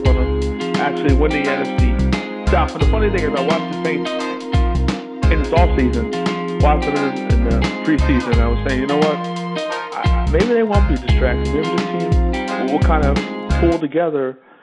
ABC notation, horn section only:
X:1
M:4/4
L:1/16
Q:"Swing 16ths" 1/4=87
K:Dblyd
V:1 name="Horn section"
z8 [A,Fc] z4 z [A,Fc]2 | z8 [F,Ec] z4 z [A,Fc]2 | z8 [A,Fc] z4 z [F,Ec]2- | [F,Ec] z6 z [F,EB] z4 z [A,Fc]2 |
z8 [A,Fc] z4 z [A,Fc]2 |]